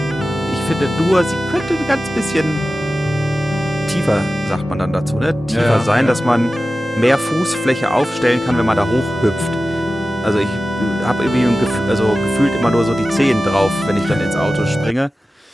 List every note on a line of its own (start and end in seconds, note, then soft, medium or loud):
0.00 2.60 C2 medium
0.00 2.50 C3 medium
0.00 2.51 B3 medium
0.00 2.51 E4 medium
0.00 0.11 G4 medium
0.11 0.21 B4 medium
0.18 1.58 G2 medium
0.18 1.13 A4 medium
0.66 2.12 E3 medium
1.13 1.56 B4 loud
1.56 2.12 G2 medium
1.56 1.60 D5 medium
1.60 4.54 G4 medium
2.08 2.60 C3 soft
2.54 5.55 D2 medium
2.54 4.52 D2 medium
2.54 4.52 A2 medium
2.54 4.51 G3 medium
3.03 4.59 A2 soft
3.51 4.59 G3 medium
4.52 5.63 D2 medium
4.52 5.55 A2 medium
4.52 5.56 F#3 medium
5.05 5.55 A2 soft
5.56 8.46 A2 medium
5.56 8.55 A2 medium
5.56 8.47 E3 medium
5.56 8.47 C4 medium
5.56 6.01 A4 medium
6.01 6.07 C5 soft
6.05 8.55 E3 soft
6.05 6.53 B4 medium
6.53 7.54 C4 soft
6.53 7.04 C5 medium
6.53 6.56 D5 medium
7.04 8.03 E4 soft
7.04 7.54 D5 medium
7.04 7.08 E5 medium
7.54 9.01 C4 soft
7.54 8.00 C5 medium
8.00 10.65 E4 soft
8.00 8.51 A4 medium
8.00 8.04 D5 medium
8.49 11.31 E2 medium
8.49 14.04 G3 medium
8.49 11.23 E4 medium
8.49 11.23 F#4 medium
8.49 11.27 B4 medium
8.95 11.31 B2 medium
9.40 11.31 E3 medium
9.87 10.79 G3 medium
10.34 11.33 B3 medium
10.81 11.31 G3 medium
11.25 14.13 C2 medium
11.25 14.05 C3 medium
11.25 14.05 E4 medium
11.25 11.66 A4 medium
11.66 12.16 B4 medium
11.66 11.70 D5 medium
11.73 12.22 G2 medium
12.16 14.13 C3 medium
12.16 12.63 C5 medium
12.63 13.59 E3 medium
12.63 13.05 E5 medium
13.05 13.09 F#5 medium
13.09 14.13 G3 medium
13.09 13.17 D5 medium
13.17 13.24 C5 medium
13.24 13.82 D5 medium
13.61 14.13 E3 medium
13.82 14.05 E5 medium
14.05 14.90 D2 medium
14.05 14.90 E3 medium
14.05 14.84 F#5 medium
14.09 14.90 F#3 medium
14.09 14.90 D4 medium
14.59 14.90 A2 soft
14.84 14.88 G5 medium